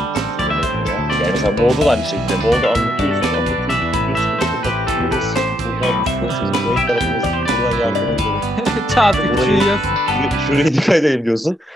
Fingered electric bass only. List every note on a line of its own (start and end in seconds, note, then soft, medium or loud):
0.16 0.25 A1 medium
0.40 0.59 D2 loud
0.74 0.84 A1 medium
0.98 1.27 D2 medium
1.35 1.44 D2 medium
1.58 1.77 D2 medium
1.82 2.01 E2 medium
2.17 2.40 B1 medium
2.40 2.60 D2 medium
2.75 2.85 A2 loud
2.99 3.18 G2 medium
3.23 3.52 E2 medium
3.58 3.77 B1 medium
3.82 3.92 E2 loud
3.94 4.13 A1 medium
4.18 4.27 A1 medium
4.41 4.51 E2 medium
4.65 4.84 A1 loud
5.00 5.10 E2 loud
5.23 5.52 A1 loud
5.60 5.83 A1 medium
5.83 6.02 B1 medium
6.07 6.26 C2 medium
6.42 6.68 G2 medium
6.67 6.85 B1 medium
7.01 7.11 E2 loud
7.25 7.44 E2 loud
7.49 7.77 C2 medium
7.84 8.03 G2 medium
8.07 8.17 D2 medium
8.19 8.38 G1 loud
8.43 8.52 G1 medium
8.67 8.76 D2 medium
8.90 9.09 G1 loud
9.26 9.35 D2 medium
9.49 9.78 G1 medium
9.84 9.93 G1 medium
10.08 10.27 G1 medium
10.31 10.60 C2 medium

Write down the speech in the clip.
sinirleniyorsun ya. Yani mesela Moğol'da da aynı şekilde. Moğol'da anlatıyorsun, anlatıyorsun. Diyorsun ki bakın bak burası buradan burası bizim zayıf tarafımız. Buradan yardıma gidelim. Çat Burayı- yiyorsun. Şuraya, şuraya dikkat edelim diyorsun.